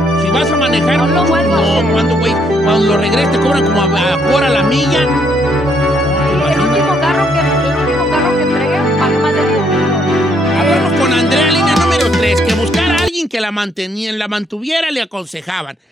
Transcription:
Already playing: analog synth pad E2 D4 G4
0.06 analog synth pad E3 B3, analog synth lead D5, digital synth lead D5
0.30 supersaw synth E3 D4 E4 G4 A4
0.67 supersaw synth E3 D4 E4 G4 A4
0.91 supersaw synth E3 D4 E4 G4 A4
1.03 digital synth lead C#5, analog synth lead C#5
1.16 supersaw synth E3 D4 E4 G4 A4
1.52 supersaw synth E3 D4 E4 G4 A4
1.76 digital synth lead A4, analog synth lead A4
1.89 supersaw synth E3 D4 E4 G4 A4
2.01 analog synth pad F#5
2.25 supersaw synth E3 D4 E4 G4 A4
2.49 analog synth lead G4, digital synth lead G4
2.62 supersaw synth E3 D4 E4 G4 A4
2.87 supersaw synth E3 D4 E4 G4 A4
3.11 supersaw synth E3 D4 E4 G4 A4
3.23 supersaw synth E3 D4 E4 G4 C#5, digital synth lead G4, analog synth lead G4
3.35 supersaw synth E3 D4 E4 G4 A4
3.60 supersaw synth E3 D4 E4 G4 B4
3.96 analog synth pad D2 C#3 D3 E4, digital synth lead C#5, analog synth lead C#5
4.20 supersaw synth C#4 D4 F#4 A4
4.57 supersaw synth C#4 D4 F#4 A4
4.82 supersaw synth C#4 D4 F#4 A4
4.93 analog synth lead B4, digital synth lead B4
5.06 supersaw synth C#4 D4 F#4 A4
5.42 supersaw synth C#4 D4 F#4 A4
5.67 analog synth lead C#5, digital synth lead C#5
5.79 supersaw synth C#4 D4 F#4 A4
6.15 supersaw synth C#4 D4 F#4 A4
6.40 digital synth lead D5, analog synth lead D5
6.52 supersaw synth C#4 D4 F#4 A4
6.77 supersaw synth C#4 D4 F#4 A4
7.01 supersaw synth C#4 D4 F#4 A4
7.13 analog synth lead E5, digital synth lead E5
7.37 supersaw synth C#4 D4 F#4 A4
7.74 supersaw synth C#4 D4 F#4 A4
7.86 analog synth pad G2 B3 A4, digital synth lead B4, analog synth lead B4
8.10 supersaw synth B3 D4 E4 G4
8.48 supersaw synth B3 D4 E4 G4
8.72 supersaw synth B3 D4 E4 G4
8.84 analog synth lead A4, digital synth lead A4
8.96 supersaw synth B3 D4 E4 G4
9.32 supersaw synth B3 D4 E4 G4
9.57 digital synth lead F#4, analog synth lead F#4
9.70 supersaw synth B3 D4 E4 G4
9.81 analog synth pad B4
10.06 supersaw synth B3 D4 E4 G4
10.30 analog synth lead E4, digital synth lead E4
10.43 supersaw synth B3 D4 E4 G4
10.67 supersaw synth B3 D4 E4 G4
10.79 swell
10.91 supersaw synth B3 D4 E4 G4
11.03 analog synth lead E4, digital synth lead E4
11.27 supersaw synth B3 D4 E4 G4
11.65 supersaw synth B3 D4 E4 G4
11.76 detuned saw bass E2, analog synth pad E3 B3 D4 F#4 G4, synth arpeggio sound D4, analog synth lead B4, digital synth lead B4, snare
12.01 detuned saw bass E2, supersaw synth B3 D4 E4 G4, synth arpeggio sound E4, open hi-hat
12.13 synth arpeggio sound D4, snare
12.25 detuned saw bass E2
12.38 supersaw synth B3 D4 E4 G4, synth arpeggio sound E4
12.49 detuned saw bass E2, synth arpeggio sound D4, snare, open hi-hat
12.62 supersaw synth B3 D4 E4 G4
12.74 detuned saw bass E2, synth arpeggio sound E4, digital synth lead A4, analog synth lead A4, snare
12.86 supersaw synth B3 D4 E4 G4, synth arpeggio sound D4
12.98 detuned saw bass E2, open hi-hat

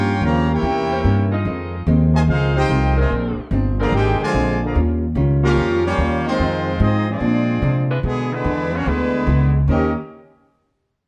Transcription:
Already playing: upright bass G2, hollow-body jazz guitar F3 A#3 C#4, trombone section A#3 C#4 G4, trumpet section F4 A#4 C#5 G5
0.21 upright bass D#2, hollow-body jazz guitar G2 F3 A#3 C#4, trombone section C#3 F3 A#3
0.25 trumpet section G4 C#5 F5 A#5
0.51 trombone section A#3 E4 G4, trumpet section E4 A#4 C#5 G5
0.62 upright bass E2, hollow-body jazz guitar C3 E3 A#3 C#4
0.91 saxophone section A#3 C#4 E4 C5
1.04 upright bass G2, hollow-body jazz guitar C3 E3 A#3 C#4
1.31 saxophone section G#3 D#4 F4 D#5
1.45 upright bass F2, hollow-body jazz guitar F2 D#3 G#3 C4
1.87 upright bass D#2, hollow-body jazz guitar F2 D#3 G#3 C4
2.14 trombone section C3 D#3 G#3, trumpet section F4 C5 D#5 G#5
2.27 upright bass C#2, hollow-body jazz guitar F2 D#3 G#3 C4, trombone section G#3 C4 F4, trumpet section D#4 G#4 C5 F5
2.55 saxophone section G#3 D#4 F4 C5, trombone section C4 D#4 G4, trumpet section F4 C5 D#5 G5
2.69 upright bass C2, hollow-body jazz guitar F2 D#3 G#3 C4
2.97 trombone section C3 D#3 G#3, saxophone section G#3 C4 D4 A#4, trumpet section F4 C5 D#5 G#5
3.10 upright bass A#1, hollow-body jazz guitar A#2 G#3 C4 D4
3.37 muted upright bass stroke
3.51 upright bass G1, hollow-body jazz guitar A#2 G#3 C4 D4
3.78 trombone section D3 F3 A#3, saxophone section G#3 C4 D4 A#4, trumpet section G#4 D5 F5 A#5
3.92 upright bass G#1, hollow-body jazz guitar A#2 G#3 C4 D4, trumpet section D#4 G#4 C5 G5, trombone section G4
4.20 trombone section D3 F3 G#3, trumpet section C5 D5 G#5, muted upright bass stroke
4.24 trumpet section F4
4.33 upright bass A#1, hollow-body jazz guitar A#2 G#3 C4 D4
4.63 trombone section D3 F3 A#3, trumpet section G#4 D5 F5 A#5
4.75 upright bass D#2, hollow-body jazz guitar D#3 G3 C#4 F4
5.15 upright bass C#2, hollow-body jazz guitar D#3 G3 C#4 F4
5.43 saxophone section F3 C#4 D#4 G4, trombone section A#3 C#4 F4, trumpet section C#4 G4 A#4 F5
5.57 upright bass F2, hollow-body jazz guitar D#3 G3 C#4 F4
5.85 trombone section G3 A#3 C#4, trumpet section A#3 F4 G4 C#5
5.98 upright bass D#2, hollow-body jazz guitar D#3 G3 C#4 F4
6.26 trombone section D#3 G#3 C4, trumpet section G#3 D#4 F4 C5
6.39 upright bass F2, saxophone section F3 C4 D#4 G#4, hollow-body jazz guitar F3 C4 D#4 G#4
6.80 upright bass G#2, hollow-body jazz guitar F3 C4 D#4 G#4, trombone section G#3 C4 D#4, trumpet section C4 F4 G#4 D#5
7.09 trombone section F3 G#3 D4, trumpet section C4 F4 G#4 D5
7.20 upright bass A#2, hollow-body jazz guitar A#2 G#3 C4 D4
7.62 hollow-body jazz guitar A#2 G#3 C4 D4, upright bass C3
7.89 saxophone section G#3 D4 E4 B4
8.03 upright bass B2, trombone section B2 D3 G#3, hollow-body jazz guitar E3 B3 D4 G#4, trumpet section B3 D4 G#4
8.32 trombone section D3 G#3 B3, trumpet section G#3 D4 E4 B4
8.44 upright bass E2, hollow-body jazz guitar E3 B3 D4 G#4
8.74 trumpet section A#3 D4 F#4 C#5, trombone section C#4
8.86 upright bass D2, trombone section D3 G#3 B3, hollow-body jazz guitar E3 B3 D4 G#4, trumpet section G#3 D4 E4 B4
9.27 upright bass C#2, hollow-body jazz guitar E3 B3 D4 G#4
9.68 upright bass D#2, hollow-body jazz guitar D#3 C#4 G4 C5, trombone section D#3 A#3 C#4 G4, trumpet section C#4 G4 A#4 D#5

